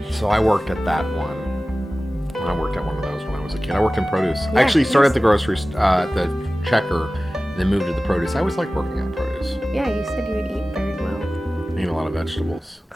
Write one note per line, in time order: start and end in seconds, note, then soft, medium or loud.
0.00 0.27 D3 medium
0.00 0.30 G3 medium
0.00 0.30 B3 medium
0.00 2.10 G4 medium
0.00 0.34 D5 loud
0.09 0.25 D2 loud
0.30 0.47 C2 loud
0.30 2.12 E3 medium
0.30 2.11 G3 medium
0.30 2.12 C4 medium
0.30 0.73 C5 loud
0.66 0.74 C2 medium
0.76 0.93 C2 loud
0.76 1.00 A4 medium
0.98 1.24 D2 medium
0.98 1.22 B4 medium
1.21 1.64 C5 medium
1.45 1.61 C2 medium
1.68 1.84 C2 loud
1.91 2.15 C2 medium
2.13 2.29 G1 loud
2.13 7.55 D3 medium
2.13 3.71 G3 medium
2.13 3.71 B3 medium
2.13 3.71 G4 medium
2.35 3.00 B4 medium
2.48 2.55 G1 medium
2.59 2.75 G1 loud
2.82 3.05 A1 medium
3.03 3.74 D5 medium
3.27 3.43 G1 loud
3.50 3.66 G1 loud
3.71 4.04 D2 loud
3.71 5.75 F#3 medium
3.71 5.75 A3 medium
3.71 5.75 F#4 medium
3.71 3.92 F#5 loud
3.94 4.18 F#5 loud
4.16 4.64 E5 loud
4.29 4.37 D2 loud
4.41 4.57 D2 loud
4.62 4.87 D2 medium
4.62 4.86 D5 medium
4.85 5.28 C5 medium
5.09 5.25 D2 loud
5.32 5.48 D2 loud
5.54 5.70 D2 loud
5.77 5.93 D2 loud
5.77 9.37 G3 medium
5.77 7.57 B3 medium
5.77 7.57 G4 medium
5.98 6.41 G4 loud
6.11 6.19 D2 loud
6.22 6.38 D2 loud
6.45 6.69 E2 medium
6.66 7.09 B4 loud
6.91 7.07 D2 medium
7.13 7.29 D2 loud
7.35 7.52 D2 loud
7.35 7.82 D5 loud
7.59 7.75 C2 loud
7.59 9.39 E3 medium
7.59 9.39 C4 medium
7.59 9.39 G4 medium
7.80 8.28 C5 loud
7.93 8.01 C2 medium
8.04 8.20 C2 loud
8.25 8.51 D2 medium
8.25 8.50 A4 medium
8.48 9.13 G4 medium
8.72 8.88 C2 medium
8.95 9.11 C2 loud
9.17 9.34 C2 medium
9.17 9.61 C5 medium
9.40 9.56 C2 loud
9.40 11.21 D#3 medium
9.40 11.21 C4 medium
9.40 9.67 D4 medium
9.40 9.67 D#4 medium
9.40 12.58 G4 medium
9.40 9.67 C5 medium
9.62 9.79 C2 loud
9.62 9.86 C5 medium
9.75 10.01 D4 medium
9.75 10.01 D#4 medium
9.75 10.01 C5 medium
9.85 10.02 C2 loud
9.85 10.06 D#5 loud
10.08 10.25 C2 medium
10.08 10.43 C4 medium
10.08 10.44 D#4 medium
10.08 10.43 C5 medium
10.08 10.78 D#5 loud
10.32 10.48 C2 loud
10.54 10.70 C2 loud
10.54 10.98 D4 medium
10.54 10.98 D#4 medium
10.54 10.98 C5 medium
10.76 10.93 C2 loud
10.76 11.00 D5 medium
10.98 11.16 D2 medium
10.98 11.22 C5 medium
11.11 11.20 D4 medium
11.11 11.20 D#4 medium
11.11 11.20 C5 medium
11.21 11.38 E2 loud
11.21 12.58 E3 medium
11.21 12.58 B3 medium
11.21 11.49 D4 medium
11.21 11.49 E4 medium
11.21 11.49 G4 medium
11.21 11.64 B4 medium
11.45 11.61 E2 loud
11.57 11.83 D4 medium
11.57 11.83 E4 medium
11.57 11.83 G4 medium
11.68 11.84 E2 loud
11.91 12.07 E2 medium
11.91 12.25 D4 medium
11.91 12.25 E4 medium
11.91 12.25 G4 medium
12.13 12.29 E2 loud
12.36 12.52 E2 medium
12.36 12.58 D4 medium
12.36 12.58 E4 medium
12.36 12.58 G4 medium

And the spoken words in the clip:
so i worked at that one when i worked at one of those when i was a kid i worked in produce i actually started at the grocery uh, the checker and then moved to the produce i always liked working at produce Yeah, you said you would eat very well. I ate a lot of vegetables